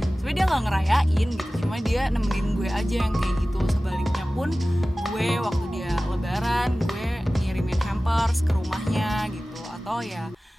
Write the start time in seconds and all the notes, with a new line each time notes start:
Already playing: B1 B2
0.01 A#3 D#4, kick, shaker
0.39 B1, kick, shaker
0.48 finger snap, shaker
0.70 D#2
0.85 shaker
0.94 shaker
1.17 kick
1.31 shaker
1.40 finger snap, shaker
1.54 low bongo
1.63 low bongo
1.77 shaker
1.85 F#1 F4 F#4, kick, shaker
2.23 shaker
2.31 finger snap, shaker
2.53 A#1
2.68 shaker
2.77 shaker
3.00 F#1 D#6, kick
3.14 C#6, low bongo, shaker
3.23 C#6, finger snap, shaker
3.37 kick
3.60 low bongo
3.69 C#2 C#3 A#3 F4, kick, shaker
3.92 A#5
4.06 C#2 A#5, kick, shaker
4.15 finger snap, shaker
4.37 F2
4.51 shaker
4.60 shaker
4.83 kick
4.97 G#5, shaker
5.06 finger snap, shaker
5.20 low bongo
5.29 C#6, low bongo
5.43 shaker
5.52 B2 G#3 F#4, kick, shaker
5.89 G#1, shaker
5.98 finger snap, shaker
6.20 B1
6.35 shaker
6.44 shaker
6.67 kick
6.81 low bongo, shaker
6.89 finger snap, shaker
7.04 kick
7.11 B1
7.26 low bongo
7.34 B2 A#3 D#4, kick, shaker
7.58 low bongo
7.72 B1, kick, shaker
7.81 finger snap, shaker
8.03 D#2
8.18 kick, shaker
8.27 shaker
8.50 kick
8.64 shaker
8.73 finger snap, shaker
8.87 low bongo
8.95 low bongo
9.09 B1, shaker
9.18 A#2 F#3 F4, shaker
9.55 shaker
9.64 shaker
10.01 shaker
10.10 shaker